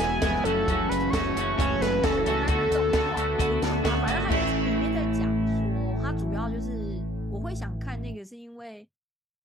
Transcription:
Already playing: clean electric guitar E2 B2 E3 G#3 B3 E4, analog synth lead G#5
0.00 fingered electric bass E1
0.22 fingered electric bass F1, clean electric guitar E2 B2 E3 G#3 B3 E4, kick, snare, closed hi-hat
0.44 fingered electric bass F#1, clean electric guitar F#2 C#3 E3 A3 C#4 F#4, analog synth lead A4, closed hi-hat
0.67 fingered electric bass F#1, clean electric guitar F#2 C#3 E3 A3 C#4 F#4, kick, closed hi-hat
0.89 fingered electric bass F#1, analog synth lead B4, closed hi-hat
1.10 fingered electric bass F#1, clean electric guitar F#2 C#3, analog synth lead C#5, kick, snare, closed hi-hat
1.14 clean electric guitar E3 A3 C#4 F#4
1.35 fingered electric bass F#1, clean electric guitar F#2 C#3 E3 A3 C#4 F#4, closed hi-hat
1.57 fingered electric bass F#1, clean electric guitar F#2 C#3 E3 A3 C#4 F#4, analog synth lead C#5, kick, closed hi-hat
1.80 fingered electric bass F#1, analog synth lead B4, snare, closed hi-hat
2.02 fingered electric bass F#1, clean electric guitar F#2 C#3 E3 A3 C#4 F#4, analog synth lead A4, kick, snare, closed hi-hat
2.25 fingered electric bass C#2, clean electric guitar F#2 C#3 E3 A3 C#4 F#4, analog synth lead A4, closed hi-hat
2.48 fingered electric bass D2, clean electric guitar D3 A3 B3 F#4, analog synth lead A4, kick, closed hi-hat
2.71 fingered electric bass D2, closed hi-hat
2.93 fingered electric bass D2, clean electric guitar D3 A3 B3 F#4, kick, snare, closed hi-hat
3.16 fingered electric bass D2, clean electric guitar D3 A3 B3 F#4, closed hi-hat
3.38 fingered electric bass D2, clean electric guitar D3 A3 B3 F#4, kick, closed hi-hat
3.62 fingered electric bass D2, snare, closed hi-hat
3.83 fingered electric bass D2, clean electric guitar D3 A3 B3 F#4, kick, snare, closed hi-hat
4.06 fingered electric bass G#1, clean electric guitar D3 A3 B3 F#4, closed hi-hat
4.28 fingered electric bass A1, clean electric guitar A2 E3 A3 C#4 E4, kick, crash

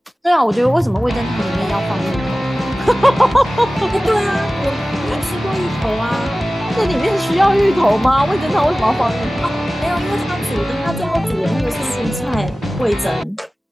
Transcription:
0.51 snare
0.65 high tom
0.80 mid tom
0.96 floor tom
1.09 picked electric bass A1, distorted electric guitar A2 E3 A3, kick, crash
1.25 picked electric bass A1, crash
1.39 picked electric bass A1, distorted electric guitar A2 E3 A3, lead electric guitar C#4 C#5, snare, crash
1.54 picked electric bass A1, kick, crash
1.62 lead electric guitar F#4 F#5
1.69 picked electric bass A1, distorted electric guitar A2 E3 A3, lead electric guitar E4 E5, kick, crash
1.85 crash
1.90 lead electric guitar D4 D5
1.99 picked electric bass A1, distorted electric guitar A2 E3 A3, lead electric guitar C#4 C#5, snare, crash
2.12 picked electric bass C2, lead electric guitar C4 C5, kick
2.27 picked electric bass C2, distorted electric guitar C3 G3 C4, crash
2.42 picked electric bass C2, crash
2.56 picked electric bass C2, distorted electric guitar C3 G3 C4, snare, crash
2.72 picked electric bass C2, kick, crash
2.86 picked electric bass C2, distorted electric guitar C3 G3 C4, kick, crash
3.01 crash
3.15 picked electric bass C2, distorted electric guitar C3 G3 C4, snare, crash
3.31 picked electric bass D1, kick, crash
3.44 picked electric bass D1, distorted electric guitar D2 A2 D3, crash
3.59 picked electric bass D1, crash
3.75 picked electric bass D1, distorted electric guitar D2 A2 D3, lead electric guitar A4 A5, snare, crash
3.90 picked electric bass D1, kick, crash
3.99 lead electric guitar F#4 F#5
4.04 picked electric bass D1, distorted electric guitar D2 A2 D3, lead electric guitar F#4 F#5, kick, crash
4.20 crash
4.33 picked electric bass D1, distorted electric guitar D2 A2 D3, lead electric guitar E4 E5, snare, crash
4.49 picked electric bass D1, kick, crash
4.62 picked electric bass D1, distorted electric guitar D2 A2 D3, lead electric guitar D4 D5, kick, crash
4.79 picked electric bass D1, crash
4.92 picked electric bass D1, distorted electric guitar D2 A2 D3, snare, crash
5.06 picked electric bass D1, lead electric guitar C5, kick, crash
5.20 picked electric bass D1, distorted electric guitar D2 A2 D3, kick, crash
5.38 crash
5.51 picked electric bass D1, distorted electric guitar D2 A2 D3, snare, crash
5.68 picked electric bass D1, snare
5.81 picked electric bass A1, distorted electric guitar A2 E3 A3, kick, crash
5.97 picked electric bass A1, crash
6.10 picked electric bass A1, distorted electric guitar A2 E3 A3, lead electric guitar C#4 C#5, snare, crash
6.26 picked electric bass A1, kick, crash
6.33 lead electric guitar F#4 F#5
6.40 picked electric bass A1, distorted electric guitar A2 E3 A3, lead electric guitar E4 E5, kick, crash
6.56 crash
6.61 lead electric guitar A4 A5
6.68 picked electric bass B1, distorted electric guitar A2 E3 A3, lead electric guitar F#4 F#5, snare, crash
6.82 lead electric guitar E4 E5, kick, crash
6.86 picked electric bass C2
6.99 picked electric bass C2, distorted electric guitar C3 G3 C4, crash
7.14 picked electric bass C2, crash
7.29 picked electric bass C2, distorted electric guitar C3 G3 C4, snare, crash
7.45 picked electric bass C2, kick, crash
7.58 picked electric bass C2, distorted electric guitar C3 G3 C4, kick, crash
7.75 crash
7.89 picked electric bass C2, distorted electric guitar C3 G3 C4, snare, crash
8.04 picked electric bass D1, kick, crash
8.18 picked electric bass D1, distorted electric guitar D2 A2 D3, crash
8.32 picked electric bass D1, crash
8.48 picked electric bass D1, distorted electric guitar D2 A2 D3, lead electric guitar C4 C5, snare, crash
8.63 picked electric bass D1, kick, crash
8.71 lead electric guitar F#4 F#5
8.77 picked electric bass D1, distorted electric guitar D2 A2 D3, lead electric guitar F#4 F#5, kick, crash
8.94 crash
9.02 lead electric guitar E4 E5
9.07 picked electric bass D1, distorted electric guitar D2 A2 D3, snare, crash
9.23 picked electric bass D1, lead electric guitar D4 D5, kick, crash
9.37 picked electric bass D1, distorted electric guitar D2 A2 D3, kick, crash
9.53 picked electric bass D1, crash
9.66 picked electric bass D1, distorted electric guitar D2 A2 D3, snare, crash
9.82 picked electric bass D1, kick, crash
9.96 picked electric bass D1, distorted electric guitar D2 A2 D3, kick, crash
10.11 crash
10.24 picked electric bass D1, distorted electric guitar D2 A2 D3, snare
10.42 picked electric bass D1, snare
10.54 picked electric bass A1, distorted electric guitar A2 E3 A3, lead electric guitar C#4, kick, open hi-hat
10.58 lead electric guitar C#5
10.72 picked electric bass A1
10.85 picked electric bass A1, distorted electric guitar A2 E3, snare, open hi-hat
11.01 picked electric bass A1, lead electric guitar E4 E5
11.15 picked electric bass A1, distorted electric guitar A2 E3, lead electric guitar G4 G5, kick, open hi-hat
11.24 lead electric guitar A4 A5
11.30 picked electric bass E2, kick
11.44 distorted electric guitar A2 E3, picked electric bass A2, lead electric guitar E4 E5, snare, open hi-hat
11.51 lead electric guitar D4 D5
11.60 picked electric bass G1, kick
11.73 picked electric bass G1, distorted electric guitar G2 D3 G3, lead electric guitar D4 D5, open hi-hat
11.81 lead electric guitar C4 C5
11.90 picked electric bass G1, lead electric guitar B3 B4
12.03 picked electric bass G1, distorted electric guitar G2 D3, snare, open hi-hat
12.20 picked electric bass G1
12.33 picked electric bass G1, distorted electric guitar G2 D3, kick, open hi-hat
12.48 kick
12.63 picked electric bass G1, distorted electric guitar G2 D3, snare, open hi-hat
12.77 picked electric bass B1
12.92 picked electric bass C2, distorted electric guitar C3 G3 C4, kick, open hi-hat
13.06 picked electric bass C2, lead electric guitar F#4 F#5
13.21 picked electric bass C2, lead electric guitar E5

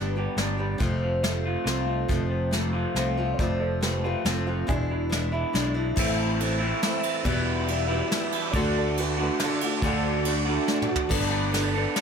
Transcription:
Already playing: fingered electric bass G1, clean electric guitar G2 G3 D4, steel-string acoustic guitar G3 B3 D4 G4
0.16 steel-string acoustic guitar G3 B3 D4 G4
0.36 fingered electric bass G1, steel-string acoustic guitar G3 B3 D4 G4, snare, closed hi-hat
0.57 steel-string acoustic guitar G3 B3 D4 G4
0.78 fingered electric bass F1, steel-string acoustic guitar F2 C3 F3 A3 C4 F4, kick, closed hi-hat
1.03 clean electric guitar F3
1.23 steel-string acoustic guitar F3 A3 C4 F4, snare, closed hi-hat
1.46 clean electric guitar F4
1.65 fingered electric bass C2, steel-string acoustic guitar F3 A3 C4 F4, snare, closed hi-hat
1.88 clean electric guitar F3
2.08 fingered electric bass F1, steel-string acoustic guitar F2 C3 F3 A3 C4 F4, kick, closed hi-hat
2.30 clean electric guitar F3
2.51 steel-string acoustic guitar F3 A3 C4 F4, snare, closed hi-hat
2.73 clean electric guitar F4
2.95 fingered electric bass C2, steel-string acoustic guitar F3 A3 C4 F4, snare, closed hi-hat
3.17 steel-string acoustic guitar F3 A3 C4 F4
3.34 upright piano C#5
3.38 fingered electric bass F1, steel-string acoustic guitar F2 C3 F3 A3 C4 F4, upright piano A4 D5, kick, closed hi-hat
3.60 clean electric guitar F3, upright piano A4 D5
3.81 steel-string acoustic guitar F3 A3 C4 F4, upright piano G4 B4, snare, closed hi-hat
4.04 steel-string acoustic guitar F3 A3 C4 F4, upright piano G4 B4
4.25 fingered electric bass F1, steel-string acoustic guitar F3 A3 C4 F4, upright piano F4 A4, snare, closed hi-hat
4.47 steel-string acoustic guitar F3 A3 C4 F4, upright piano F4 A4
4.67 fingered electric bass E1, steel-string acoustic guitar E2 B2 E3 G#3 D4 E4, upright piano E4 G#4, kick, closed hi-hat
4.91 clean electric guitar E3
5.09 steel-string acoustic guitar E3 G#3 D4 E4, snare, closed hi-hat
5.32 steel-string acoustic guitar E3 G#3 D4 E4
5.53 fingered electric bass B1, steel-string acoustic guitar E3 G#3 D4 E4, snare, closed hi-hat
5.74 steel-string acoustic guitar E3 G#3 D4 E4
5.96 fingered electric bass A1, steel-string acoustic guitar A2 E3 A3 C4 E4, tonewheel organ C5 E5 A5 E6, kick, crash
6.40 steel-string acoustic guitar E3 A3 C4 E4, ride
6.61 clean electric guitar A2 E3, steel-string acoustic guitar A3 C4 E4
6.82 steel-string acoustic guitar E3 A3 C4 E4, snare, ride
7.03 ride
7.24 fingered electric bass E1, steel-string acoustic guitar E2 B2 E3 G3 B3 E4, tonewheel organ B4 G5, kick, ride
7.68 steel-string acoustic guitar E3 G3 B3 E4, ride
7.89 clean electric guitar E2 B2 E3, steel-string acoustic guitar G3 B3 E4
7.94 steel-string acoustic guitar E3
8.11 steel-string acoustic guitar E3 G3 B3 E4, snare, ride
8.32 ride
8.51 fingered electric bass D2, steel-string acoustic guitar D3, tonewheel organ F#4 A4 D5 D6, upright piano C#5 D5, kick, ride
8.55 steel-string acoustic guitar A3 D4 F#4, upright piano A4
8.78 upright piano A4 D5
8.97 steel-string acoustic guitar D3 A3 D4 F#4, upright piano F#4 B4, ride
9.20 clean electric guitar D3, steel-string acoustic guitar A3 D4 F#4, upright piano F#4 B4
9.39 steel-string acoustic guitar D3 A3 D4 F#4, snare, ride
9.43 upright piano F4 A4
9.61 steel-string acoustic guitar A3 D4 F#4, upright piano F4 A4, ride
9.82 fingered electric bass D2, steel-string acoustic guitar D3 A3 D4 F#4, upright piano A4 F5, kick, ride
10.25 steel-string acoustic guitar D3 A3 D4 F#4, ride
10.46 clean electric guitar D3, steel-string acoustic guitar A3 D4 F#4
10.67 steel-string acoustic guitar D3 A3 D4 F#4, snare
10.82 mid tom
10.87 steel-string acoustic guitar A3 D4 F#4
10.96 floor tom
11.09 fingered electric bass G1, steel-string acoustic guitar G3 B3 D4 A4, tonewheel organ D5 G5, kick, crash
11.13 tonewheel organ A4 B5
11.30 clean electric guitar B3 D4 A4
11.51 steel-string acoustic guitar G3 B3 D4 A4, snare, ride
11.75 steel-string acoustic guitar B3 D4 A4
11.96 steel-string acoustic guitar G3 B3 D4, clean electric guitar A4, snare, ride

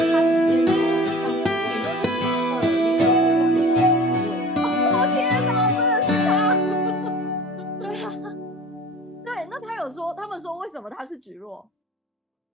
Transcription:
Already playing: twelve-string acoustic guitar E3 B3 E4 G4, steel-string acoustic guitar E4
0.48 twelve-string acoustic guitar B3 E4 G4
0.67 twelve-string acoustic guitar E3 B3 E4 G4, steel-string acoustic guitar G4
1.05 twelve-string acoustic guitar E3 B3 E4 G4
1.25 twelve-string acoustic guitar B3 E4 G4
1.45 steel-string acoustic guitar G4
1.63 twelve-string acoustic guitar B3 E4 G4
1.82 twelve-string acoustic guitar E3 B3 E4 G4
2.02 twelve-string acoustic guitar B3 E4 G4, steel-string acoustic guitar B4
2.20 twelve-string acoustic guitar E3 B3 E4 G4
2.59 twelve-string acoustic guitar E3 B3 E4 G4, steel-string acoustic guitar E4
2.98 twelve-string acoustic guitar B2 F#3 B3 D4 F#4, steel-string acoustic guitar E4
3.55 twelve-string acoustic guitar B3 D4 F#4
3.75 twelve-string acoustic guitar B2 F#3 B3 D4 F#4
4.14 twelve-string acoustic guitar F#3 B3 D4 F#4
4.56 steel-string acoustic guitar D4
4.72 twelve-string acoustic guitar B3 D4 F#4
4.90 twelve-string acoustic guitar F#3 B3 D4 F#4
5.10 twelve-string acoustic guitar B3 D4 F#4
5.30 twelve-string acoustic guitar B2 F#3 B3 D4 F#4
5.67 twelve-string acoustic guitar F#3 B3 D4 F#4
6.01 twelve-string acoustic guitar D3
6.07 twelve-string acoustic guitar F#3 A3, steel-string acoustic guitar D4
6.18 twelve-string acoustic guitar F#4

